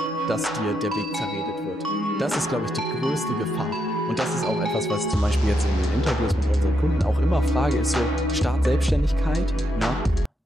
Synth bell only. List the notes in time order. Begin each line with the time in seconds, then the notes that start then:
Already playing: C#6
0.91 B5
1.14 G#5
1.85 C#6
2.78 A5
3.03 C#6
3.72 B5
4.43 A5
4.65 G#5
4.90 C#6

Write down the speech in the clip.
dass dir der Weg zerredet wird. Mhm. Das ist, glaube ich, die größte Gefahr. Und das ist auch etwas, was ich zum Beispiel jetzt in den Interviews mit unseren Kunden auch immer frage, ist so Start Selbstständigkeit, na,